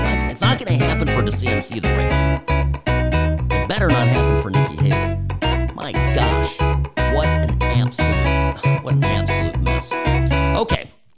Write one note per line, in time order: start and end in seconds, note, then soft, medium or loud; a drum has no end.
0.03 0.26 B1 loud
0.03 0.28 A3 medium
0.03 0.28 D4 medium
0.03 0.29 F#4 medium
0.30 muted clean electric guitar stroke medium
0.43 0.54 B2 loud
0.43 0.54 A3 medium
0.43 0.55 D4 medium
0.43 0.56 F#4 medium
0.56 muted clean electric guitar stroke soft
0.56 muted fingered electric bass stroke soft
0.68 0.80 B2 loud
0.68 muted clean electric guitar stroke medium
0.80 1.03 B1 loud
0.80 1.01 A3 medium
0.80 0.94 D4 medium
0.80 0.93 F#4 medium
0.94 muted clean electric guitar stroke soft
1.07 1.34 G#1 loud
1.07 1.27 G#3 medium
1.07 1.20 C4 medium
1.07 1.19 F#4 medium
1.20 muted clean electric guitar stroke soft
1.33 1.54 F#1 loud
1.33 muted clean electric guitar stroke medium
1.46 1.58 G#3 soft
1.46 1.59 C4 medium
1.46 1.60 F#4 medium
1.59 muted clean electric guitar stroke soft
1.72 muted clean electric guitar stroke medium
1.84 2.06 C2 loud
1.84 1.98 G#3 loud
1.84 1.97 C4 loud
1.84 1.97 F#4 loud
1.97 2.14 G#3 medium
1.97 2.10 C4 medium
1.97 2.10 G#4 medium
2.10 2.32 C#2 loud
2.10 2.34 C#4 medium
2.10 2.34 E4 loud
2.10 2.35 B4 medium
2.36 muted clean electric guitar stroke soft
2.48 2.70 C#2 loud
2.48 2.60 C#4 medium
2.48 2.61 E4 medium
2.48 2.61 B4 medium
2.61 muted clean electric guitar stroke soft
2.74 muted clean electric guitar stroke soft
2.87 3.08 B1 loud
2.87 3.07 D#4 medium
2.87 3.00 F#4 loud
2.87 2.99 B4 loud
3.00 muted clean electric guitar stroke medium
3.12 3.34 D#2 loud
3.12 3.32 D#4 medium
3.12 3.26 F#4 medium
3.12 3.24 B4 medium
3.25 muted clean electric guitar stroke soft
3.38 3.60 B1 medium
3.38 muted clean electric guitar stroke soft
3.50 3.62 D#4 medium
3.50 3.63 F#4 medium
3.50 3.64 B4 medium
3.64 muted clean electric guitar stroke soft
3.77 3.88 B1 medium
3.77 muted clean electric guitar stroke soft
3.89 4.11 B2 loud
3.89 4.02 D#4 loud
3.89 4.01 F#4 medium
3.89 4.01 B4 loud
4.02 4.14 D#4 medium
4.02 4.15 F#4 medium
4.02 4.16 C#5 medium
4.14 4.37 C#2 loud
4.14 4.38 E4 medium
4.14 4.39 G#4 loud
4.14 4.39 B4 loud
4.41 muted clean electric guitar stroke medium
4.54 4.65 C#3 loud
4.54 4.65 E4 medium
4.54 4.65 G#4 medium
4.54 4.66 B4 medium
4.66 muted clean electric guitar stroke soft
4.66 muted fingered electric bass stroke medium
4.78 4.90 C#3 loud
4.78 muted clean electric guitar stroke soft
4.91 5.35 F#1 loud
4.91 5.12 E4 medium
4.91 5.05 F#4 medium
4.91 5.03 B4 medium
5.05 muted clean electric guitar stroke medium
5.30 muted clean electric guitar stroke medium
5.42 5.65 B1 loud
5.42 5.63 E4 loud
5.42 5.56 F#4 loud
5.42 5.54 B4 loud
5.55 muted clean electric guitar stroke medium
5.69 muted clean electric guitar stroke soft
5.82 muted clean electric guitar stroke soft
5.94 6.22 C2 medium
5.94 6.08 E4 medium
5.94 6.07 F#4 medium
5.94 6.07 B4 loud
6.07 6.19 E4 medium
6.07 6.21 F#4 medium
6.07 6.22 C#5 medium
6.21 6.42 C#2 loud
6.21 6.44 E4 loud
6.21 6.45 G#4 loud
6.21 6.45 B4 loud
6.47 muted clean electric guitar stroke soft
6.59 6.81 C#2 loud
6.59 6.71 E4 medium
6.59 6.72 G#4 medium
6.59 6.73 B4 medium
6.72 muted clean electric guitar stroke soft
6.85 muted clean electric guitar stroke soft
6.97 7.19 B1 loud
6.97 7.18 D#4 loud
6.97 7.11 F#4 medium
6.97 7.09 B4 medium
7.10 muted clean electric guitar stroke soft
7.23 7.45 D#2 loud
7.23 7.43 D#4 medium
7.23 7.36 F#4 medium
7.23 7.35 B4 medium
7.36 muted clean electric guitar stroke medium
7.49 7.70 B1 medium
7.49 muted clean electric guitar stroke medium
7.61 7.72 D#4 medium
7.61 7.73 F#4 medium
7.61 7.74 B4 medium
7.73 7.85 B2 loud
7.73 muted clean electric guitar stroke soft
7.86 muted clean electric guitar stroke soft
7.99 8.11 D#2 loud
7.99 8.13 D#4 medium
7.99 8.12 F#4 loud
7.99 8.12 B4 medium
8.12 8.26 C2 loud
8.12 8.24 D#4 medium
8.12 8.25 F#4 medium
8.12 8.26 C#5 medium
8.24 8.47 C#2 loud
8.24 8.49 C#4 medium
8.24 8.49 E4 medium
8.24 8.50 B4 loud
8.51 muted clean electric guitar stroke medium
8.63 8.75 C#3 loud
8.63 8.76 C#4 soft
8.63 8.76 E4 medium
8.63 8.77 B4 medium
8.77 muted clean electric guitar stroke soft
8.77 muted fingered electric bass stroke medium
8.90 9.01 C#3 loud
8.90 muted clean electric guitar stroke soft
9.02 9.45 F#1 loud
9.02 9.23 E4 medium
9.02 9.16 F#4 medium
9.02 9.14 B4 loud
9.16 muted clean electric guitar stroke soft
9.28 9.48 E4 medium
9.28 9.41 F#4 medium
9.28 9.40 B4 medium
9.41 muted clean electric guitar stroke soft
9.54 9.75 B1 medium
9.54 muted clean electric guitar stroke medium
9.67 9.77 E4 medium
9.67 9.78 F#4 medium
9.67 9.79 B4 medium
9.79 muted clean electric guitar stroke soft
9.91 10.04 E4 medium
9.91 10.05 F#4 medium
9.91 10.06 B4 medium
10.05 10.32 C2 loud
10.05 10.25 E4 medium
10.05 10.18 F#4 loud
10.05 10.17 B4 loud
10.18 muted clean electric guitar stroke soft
10.31 10.52 C#2 loud
10.31 10.54 C#4 loud
10.31 10.55 E4 medium
10.31 10.55 B4 loud
10.57 muted clean electric guitar stroke medium
10.70 10.75 C#2 loud
10.70 10.75 C#4 medium
10.70 10.75 E4 medium
10.70 10.75 B4 medium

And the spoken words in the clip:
not it's not going to happen for DeSantis either right now. It better not happen for Nikki Haley. My gosh, what an absolute what an absolute mess. Okay.